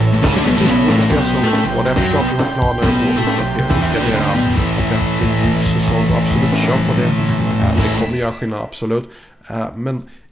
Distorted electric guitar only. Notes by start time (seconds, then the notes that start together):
0.12 A2
0.22 C#3 C#4
0.33 D3 D4
0.44 B2 B3
0.55 A2 A3
0.66 B2 B3
0.88 A2 A3
1.11 B2 B3
1.42 A3 A4
1.64 C3
1.85 C3
1.96 F#3 F#4
2.17 B2 B3
2.29 muted distorted electric guitar stroke
2.40 muted distorted electric guitar stroke
2.82 B2 B3
3.16 A3 A4
3.38 C3
3.59 C3
3.70 E3 E4
3.81 E3 E4
3.91 D3 D4
4.02 B2 B3
4.12 D3 D4
4.33 B2 B3
4.53 A2 E3
4.58 A3
7.75 A2 E3
7.80 A3